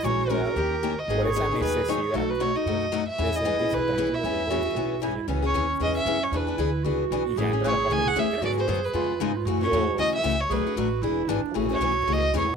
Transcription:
X:1
M:4/4
L:1/8
Q:"Swing" 1/4=229
K:E
V:1 name="Violin"
c2 ^A4- A d- | d c3 B2 c2 | A B c d4 e- | e d3 B3 e- |
e6 z2 | [K:C#m] z c2 z d e2 c | B4 z4 | z2 c2 g f e2 |
=d ^B2 =B4 z | z c2 z d e2 c | B4 z4 | z c3 d2 c2 |]
V:2 name="Clarinet"
F4 =G3 z | G4 G4 | F6 z2 | E8- |
E2 F4 E2 | [K:C#m] C8 | =D2 E2 F4 | G8 |
F2 G2 ^E2 D E | F6 z2 | G2 F2 E2 =D2 | F6 E2 |]
V:3 name="Steel-string acoustic guitar"
[E,G,CG^A] z [E,G,CGA] [CGA] [D,^A,C=GA] z [D,A,CGA] z | [D,F,B,DG] z [D,F,B,DG] [B,DG] [D,F,B,DG] z [D,F,B,DG] z | [B,,F,A,DF] z [B,,F,A,DF] [A,DF] [B,,F,A,DF] z [B,,F,A,DF] z | [E,B,CG] z [E,B,CG] [B,CG] [E,B,CG] z [E,B,CG] z |
[E,B,CG] z [E,B,CG] [B,CG] [E,B,CG] z [E,B,CG] z | [K:C#m] [C,E,B,CG] [B,CG] [C,E,B,CG] z [C,E,B,CG] z [C,E,B,CG] z | [E,B,=DG] [B,DG] [E,B,DG] z [E,B,DG] z [E,B,DG] z | [C,E,A,CG] [A,CG] [C,E,A,CG] z [C,E,A,CG] z [C,E,A,CG] z |
[=D,F,B,FG] [B,FG] [D,F,B,FG] z [C,G,B,^EG] z [C,G,B,EG] z | [C,E,A,CF] [A,CF] [C,E,A,CF] z [C,E,A,CF] z [C,E,A,CF] z | [B,,F,A,=DF] [A,DF] [B,,F,A,DF] z [E,B,DG] z [E,B,DG] z | [C,E,A,CG] [A,CG] [C,E,A,CG] z [C,E,A,CG] z [C,E,A,CG] z |]
V:4 name="Upright bass" clef=bass
^A,,,4 D,,4 | G,,,4 D,,4 | B,,,4 F,,4 | E,,4 B,,,4 |
E,,4 B,,,4 | [K:C#m] C,,2 D,,2 E,,2 F,,2 | E,,2 =D,,2 C,,2 B,,,2 | A,,,2 G,,,2 C,,2 E,,2 |
G,,2 F,,2 ^E,,2 G,,2 | F,,2 E,,2 D,,2 C,,2 | B,,, z A,,,2 E,,,2 G,,, z | A,,,2 B,,,2 C,,2 E,,2 |]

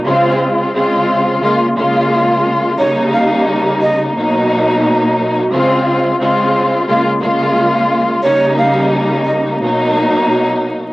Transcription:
X:1
M:4/4
L:1/16
Q:"Swing 16ths" 1/4=88
K:Bbdor
V:1 name="Flute"
z16 | d2 f2 z2 e z8 z | z16 | d2 f2 z2 e z8 z |]
V:2 name="String section"
[D,A,CF]4 [D,A,CF]4 [D,A,B,F]2 [D,A,B,F]6 | [D,G,B,E]8 [=B,,^F,^A,^D]8 | [D,A,CF]4 [D,A,CF]4 [D,A,B,F]2 [D,A,B,F]6 | [D,G,B,E]8 [=B,,^F,^A,^D]8 |]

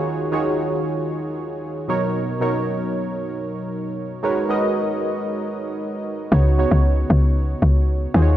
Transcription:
X:1
M:4/4
L:1/16
Q:1/4=115
K:Dbmix
V:1 name="Synth keys"
[E,EFGAd]2 [E,EFGAd]6 z6 [=B,,^F,^D^A^c]2- | [=B,,^F,^D^A^c]2 [B,,F,DAc]6 z8 | [A,EGBcd]2 [A,EGBce]6 z8 | [D,CEGd]2 [D,CEGd]6 z6 [E,EFGA=cd]2 |]
V:2 name="Log drum bass" clef=bass
z16 | z16 | z16 | D,,3 D,,3 D,,4 D,,4 E,,2 |]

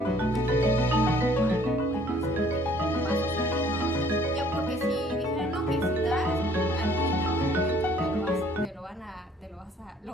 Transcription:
X:1
M:3/4
L:1/16
Q:1/4=104
K:Bphr
V:1 name="Grand piano"
B a A B ^d B a f B ^c A d | [K:E] B g G B d B g e B c G d | B g G B d B g e B c G d | A f G A d A f e A c G d |
A f G A d A f e A c G d |]
V:2 name="String section"
[A^d]8- [Ad]3 z | [K:E] [Gd]12- | [Gd]8- [Gd]3 z | [FA]12- |
[FA]8- [FA]3 z |]
V:3 name="Marimba"
z F z A ^c z ^D z B z A ^C | [K:E] C z E z G c z D z B z G | C z E z G c z D z B z G | C z E z F A z D z G z F |
C z E z F A z D z G z F |]
V:4 name="Cello" clef=bass
F, A, B, ^C, A, B, A, ^D, B, A, F, B, | [K:E] z G, B, C, G, z2 D, B, G, z B, | z G, B, C, G, z2 D, B, G, z B, | z F, z C, F, z2 D, G, F, z G, |
z F, z C, F, z2 D, G, F, z G, |]
V:5 name="Double bass" clef=bass
B,,,12 | [K:E] E,,12- | E,,12 | E,,12- |
E,,12 |]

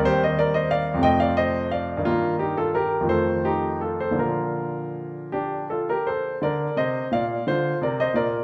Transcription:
X:1
M:6/8
L:1/16
Q:3/8=58
K:Bb
V:1 name="Grand piano"
[Gc] [ce] [Bd] [ce] [df]2 [eg] [df] [ce]2 [df]2 | [B,F]2 [EG] [FA] [GB]2 [Ac]2 [EG]2 [FA] [Ac] | [FB]6 [DG]2 [FA] [GB] [Ac]2 | [Bd]2 [ce]2 [df]2 [Fc]2 [Bd] [ce] [Bd]2 |]
V:2 name="Grand piano" clef=bass
[E,,E,G,C]6 [F,,C,A,C]6 | [G,,E,]6 [F,,E,F,A,]6 | [B,,D,F,B,]12 | D,2 C,2 B,,2 D,2 C,2 B,,2 |]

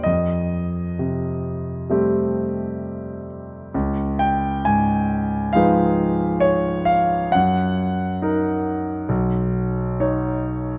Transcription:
X:1
M:4/4
L:1/8
Q:1/4=67
K:Fdor
V:1 name="Grand piano"
e6- e z | z g a2 f2 _d f | _g6- g z |]
V:2 name="Grand piano" clef=bass
F,,2 C,2 [G,=A,CG]4 | _D,,2 A,,2 [F,A,E_c]4 | _G,,2 [EB]2 =B,,,2 [^D^c]2 |]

